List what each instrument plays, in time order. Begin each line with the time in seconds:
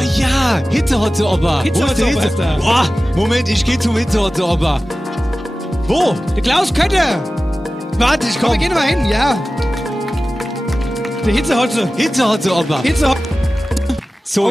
Already playing: sub bass F2, tine electric piano C3 C#3 G#3 A#3 F4, ambient pad G#4 A#4 C6, alto saxophone C#5
0.10 kick, shaker
0.22 kick, shaker
0.38 shaker
0.50 tine electric piano C#3 G#3 A#3 C4 D#4, cross-stick, shaker
0.65 tine electric piano C#3 G#3 A#3 C4 F4, shaker
0.77 sub bass F2, alto saxophone A#4, kick, shaker
0.93 alto saxophone G#4, cross-stick, shaker
1.05 alto saxophone G#4, cross-stick, shaker
1.20 shaker
1.32 alto saxophone A#4, kick, shaker
1.48 shaker
1.60 alto saxophone C#5, cross-stick, shaker
1.75 shaker
1.88 sub bass A#1, tine electric piano C3 C#3 G#3 A#3 G#4, kick, shaker
2.03 shaker
2.15 sub bass F2, shaker
2.31 shaker
2.42 tine electric piano C#3 G#3 A#3 C4 F4, kick, shaker
2.58 shaker
2.70 tine electric piano C3 G#3 A#3 C4 F4, cross-stick, snare, shaker
2.76 tine electric piano C#3
2.85 shaker
2.97 sub bass F2, kick, shaker
3.13 shaker
3.25 cross-stick, shaker
3.40 shaker
3.52 tine electric piano D#4 G#4, kick, shaker
3.68 tine electric piano F4 A#4, snare, shaker
3.80 tine electric piano F4 C5, cross-stick, shaker
3.96 tine electric piano G#4 C#5, snare, shaker
4.08 tine electric piano D#3 F#3 A#3 C#4 F4, ambient pad D#3 F#3 F5 C#6, kick, shaker
4.23 shaker
4.35 cross-stick, shaker
4.50 kick, shaker
4.63 kick, shaker
4.78 shaker
4.90 tine electric piano D#3 F#3 A#3 C#4 F4, cross-stick, shaker
5.05 tine electric piano D#3 F#3 A#3 C#4 F4, shaker
5.17 kick, shaker
5.33 cross-stick, shaker
5.45 cross-stick, shaker
5.60 tine electric piano C#4 F#4, shaker
5.73 tine electric piano F4 A#4, kick, shaker
5.88 tine electric piano C4 F4, shaker
6.00 tine electric piano D#3 F3 G#3 C4 F4, ambient pad G#4 D#6, cross-stick, shaker
6.16 shaker
6.28 kick, shaker
6.43 shaker
6.55 shaker
6.70 kick, shaker
6.83 tine electric piano D#3 F3 G#3 C4 D#4, kick, shaker
6.98 shaker
7.10 tine electric piano D#3 F3 G#3 C4 D#4, cross-stick, snare, shaker
7.25 shaker
7.37 kick, shaker
7.53 shaker
7.65 tine electric piano A#4 D#5, cross-stick, shaker
7.80 tine electric piano F4 C5, shaker
7.93 tine electric piano D#4 G#4, kick, shaker
8.08 tine electric piano C4 F4, shaker
8.20 tine electric piano C3 C#3 G#3 A#3 F4, ambient pad A#3 A#4 C6, cross-stick, shaker
8.36 snare, shaker
8.48 kick, riser, shaker
8.63 shaker
8.75 alto saxophone C#5, cross-stick, shaker
8.91 kick, shaker
9.03 kick, shaker
9.19 shaker
9.30 tine electric piano C#3 G#3 A#3 C4 F4, cross-stick, shaker
9.45 tine electric piano C#3 G#3 A#3 C4 D#4, shaker
9.58 alto saxophone A#4, kick, shaker
9.73 cross-stick, shaker
9.86 alto saxophone G#4, cross-stick, shaker
10.01 shaker
10.13 alto saxophone F4, kick, shaker
10.29 shaker
10.41 cross-stick, shaker
10.56 alto saxophone A#4, shaker
10.68 tine electric piano C3 G#3 A#3 C4 F4, kick, shaker
10.75 tine electric piano C#3
10.83 shaker
10.96 shaker
11.11 shaker
11.23 tine electric piano C#3 G#3 A#3 C4 G#4, kick, shaker
11.39 shaker
11.51 tine electric piano C#3 G#3 A#3 C4 F4, cross-stick, snare, shaker
11.66 shaker
11.78 shaker
11.94 shaker
12.06 cross-stick, shaker
12.21 shaker
12.33 shaker
12.49 snare, shaker
12.61 cross-stick, shaker
12.76 snare, shaker
12.88 log drum bass D#2, alto saxophone A#4, kick, downlifter, shaker
13.04 shaker
13.16 cross-stick, shaker
13.31 log drum bass D#2, alto saxophone C#5, kick, shaker
13.43 kick, shaker
13.59 shaker
13.71 log drum bass C#2, alto saxophone C#5, cross-stick, shaker
13.86 shaker